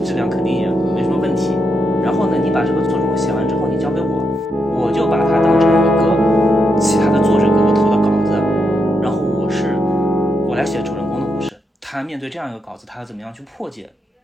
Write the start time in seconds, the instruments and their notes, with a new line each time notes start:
Already playing: euphonium F#3, french horn section E4
0.06 tuba C2, trombone D#3, flugelhorn A4
1.16 french horn section D#4
4.51 tuba C#2, trombone C#3, euphonium E3, french horn section E4, flugelhorn G#4
6.16 euphonium A3
6.72 tuba F#1, trombone D#3, euphonium G#3, french horn section D#4, flugelhorn A4
7.92 tuba G#1, trombone C3, french horn section D#4, flugelhorn G#4
8.24 euphonium E3
8.55 euphonium F#3
9.19 tuba C#2, trombone C#3, euphonium F#3, french horn section E4
9.23 flugelhorn G#4
10.50 trombone C#3, euphonium E3, french horn section E4
10.55 flugelhorn G#4